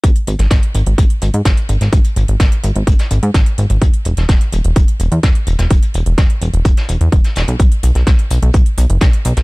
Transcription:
<<
  \new Staff \with { instrumentName = "Analog synth bass" } { \clef bass \time 4/4 \key e \lydian \tempo 4 = 127 gis,,16 r16 gis,,16 gis,,16 gis,,16 r16 gis,,16 gis,,16 gis,,16 r16 gis,,16 gis,16 gis,,16 r16 gis,,16 gis,,16 | gis,,16 r16 gis,,16 gis,,16 gis,,16 r16 gis,,16 gis,,16 gis,,16 r16 gis,,16 gis,16 gis,,16 r16 gis,,16 gis,,16 | e,,16 r16 e,,16 e,,16 e,,16 r16 e,,16 e,,16 r8 e,,16 e,16 e,,16 r16 e,,16 e,,16 | e,,16 r16 e,,16 e,,16 e,,16 r16 e,,16 e,,16 e,,16 r16 e,,16 e,16 e,,16 r16 e,,16 b,,16 |
b,,16 r16 b,,16 b,,16 b,,16 r16 b,,16 b,,16 b,,16 r16 b,,16 fis,,16 b,,16 r16 b,,16 b,,16 | }
  \new DrumStaff \with { instrumentName = "Drums" } \drummode { \time 4/4 <hh bd>16 hh16 hh16 <hh sn>16 <hh bd sn>16 hh16 hh16 hh16 <hh bd>16 hh16 hh16 hh16 <hh bd sn>16 hh16 hh16 <hh sn>16 | <hh bd>16 hh16 hh16 hh16 <hh bd sn>16 hh16 hh16 hh16 <hh bd>16 <hh sn>16 hh16 hh16 <hh bd sn>16 hh16 hh16 hh16 | <hh bd>16 hh16 hh16 <hh sn>16 <hh bd sn>16 hh16 hh16 hh16 <hh bd>16 hh16 hh16 hh16 <hh bd sn>16 hh16 hh16 <hh sn>16 | <hh bd>16 hh16 hh16 hh16 <hh bd sn>16 hh16 hh16 hh16 <hh bd>16 <hh sn>16 hh16 hh16 <hh bd>16 <hh sn>16 <hh sn>16 hh16 |
<hh bd>16 hh16 <hh hho>16 <hh sn>16 <hh bd sn>16 hh16 <hh hho>16 hh16 <hh bd>16 hh16 <hh hho>16 hh16 <hh bd sn>16 hh16 <hh hho>16 <hh sn>16 | }
>>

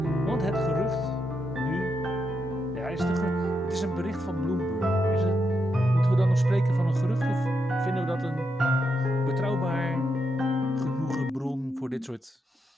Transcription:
\new Staff \with { instrumentName = "Harp" } { \time 3/4 \key c \phrygian \tempo 4 = 65 << { r8 <e'' e'''>4 <a'' a'''>8 <g'' g'''>4 | <f'' f'''>2 <fes'' fes'''>4 | <dis'' dis'''>4. <aes'' aes'''>8 <fis'' fis'''>4 | <f'' f'''>2 <g'' g'''>4 | } \\ { <c, g'>16 a'16 g'16 a'16 c'16 d'16 c'16 a'16 c'16 ces'16 c'16 a'16 | f,16 a'16 g'16 a'16 c'16 d'16 c'16 a'16 g,16 a'16 g'16 a'16 | b,16 b'16 bes'16 b'16 cis'16 dis'16 cis'16 b'16 cis'16 b16 cis'16 b'16 | c16 bes'16 aes'16 bes'16 c'16 des'16 c'16 bes'16 c'16 bes16 c'16 bes'16 | } >> }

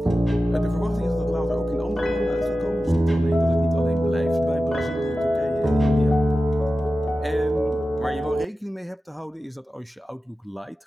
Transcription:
\new Staff \with { instrumentName = "Grand piano" } { \time 6/8 \key e \lydian \tempo 4. = 42 << { r8 dis''8 r4 <fis''' gis''' b''' dis''''>4 | r8 e''8 r4 <fis''' gis''' b'''>4 | r8 fis''8 r2 | } \\ { ais,,16 gis'8 gis'16 b'16 gis'16 dis''16 gis'16 b'16 gis'16 dis''16 gis'16 | e,16 gis'8 gis'16 b'16 gis'16 e''16 gis'16 b'16 gis'16 e''16 gis'16 | d,16 a'8 a'16 cis''16 a'16 fis''16 a'16 cis''16 a'16 fis''16 a'16 | } >> }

